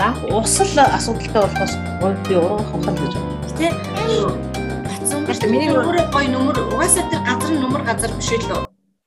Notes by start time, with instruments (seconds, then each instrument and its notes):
Already playing: fingered electric bass D#2, nylon-string guitar D#3
0.00 nylon-string guitar A#3 D4 G4, mandolin D#5, pandeiro
0.15 pandeiro
0.29 fingered electric bass A#1, nylon-string guitar A#2, pandeiro
0.44 nylon-string guitar A#3 D4 G4, pandeiro
0.56 mandolin D#5, pandeiro
0.71 nylon-string guitar A#3 D4 G4, pandeiro
0.84 fingered electric bass A#1, nylon-string guitar D#3 A#3 D4 G4, mandolin G5, pandeiro
1.02 pandeiro
1.14 nylon-string guitar A#3 D4 G4, pandeiro
1.28 pandeiro
1.42 fingered electric bass D#2, nylon-string guitar A#2, mandolin F5, pandeiro
1.56 nylon-string guitar A#3 D4, mandolin G5, pandeiro
1.60 nylon-string guitar G4
1.68 fingered electric bass F2, mandolin F5
1.72 pandeiro
1.86 pandeiro
2.00 nylon-string guitar G2 F3 B3 D4, fingered electric bass G2, pandeiro
2.16 pandeiro
2.25 nylon-string guitar F3, mandolin D#5
2.29 nylon-string guitar B3 D4, pandeiro
2.42 pandeiro
2.57 fingered electric bass D2, nylon-string guitar D3, pandeiro
2.73 nylon-string guitar F3 B3 D4, pandeiro
2.83 mandolin D5, pandeiro
2.97 nylon-string guitar F3 B3 D4, mandolin B4, pandeiro
3.14 fingered electric bass D2, nylon-string guitar G2 F3 B3 D4, pandeiro
3.30 pandeiro
3.42 nylon-string guitar F3 B3 D4, pandeiro
3.56 pandeiro
3.70 fingered electric bass G2, nylon-string guitar D3, mandolin D#5, pandeiro
3.84 nylon-string guitar F3 B3 D4, mandolin D5, pandeiro
3.97 fingered electric bass D2, mandolin D#5, pandeiro
4.13 pandeiro
4.28 fingered electric bass C2, nylon-string guitar C3 A#3 D#4 G4, pandeiro
4.43 pandeiro
4.54 nylon-string guitar A#3 D#4 G4, mandolin G5, pandeiro
4.70 pandeiro
4.85 nylon-string guitar G2, fingered electric bass G2, pandeiro
5.00 nylon-string guitar A#3 D#4 G4, pandeiro
5.11 mandolin G5, pandeiro
5.26 nylon-string guitar A#3 D#4 G4, pandeiro
5.41 fingered electric bass G2, nylon-string guitar C3 A#3 D#4 G4, mandolin A#5, pandeiro
5.57 pandeiro
5.69 nylon-string guitar A#3 D#4 G4, pandeiro
5.83 pandeiro
5.98 fingered electric bass C2, nylon-string guitar G2, mandolin D#5, pandeiro
6.12 nylon-string guitar A#3 D#4 G4, mandolin D5, pandeiro
6.27 fingered electric bass G2, pandeiro
6.40 pandeiro
6.55 fingered electric bass C2, nylon-string guitar C3 A#3 D#4 G4, mandolin C5, pandeiro
6.71 mandolin C5, pandeiro
6.83 nylon-string guitar A#3 D#4 G4, pandeiro
6.96 mandolin A#4, pandeiro
7.13 fingered electric bass G2, nylon-string guitar G2, pandeiro
7.28 nylon-string guitar A#3 D#4 G4, pandeiro
7.40 mandolin C5, pandeiro
7.54 nylon-string guitar A#3 D#4 G4, pandeiro
7.70 fingered electric bass G2, nylon-string guitar C3 A#3 D#4 G4, pandeiro
7.85 pandeiro
7.98 fingered electric bass G1, nylon-string guitar A#3 D#4 G4, pandeiro
8.11 pandeiro
8.27 fingered electric bass A#1, nylon-string guitar G2, mandolin C5, pandeiro
8.42 nylon-string guitar A#3 D#4 G4, mandolin A#4, pandeiro
8.55 fingered electric bass C2, mandolin C5, pandeiro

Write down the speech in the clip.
ус л асуудалтай болохоос говь би ургах хал гэж байна. Гэтэ Батсан миний өөрөө гой нөмөр угаасаа тэр газар нь нөмөр газар биш лөө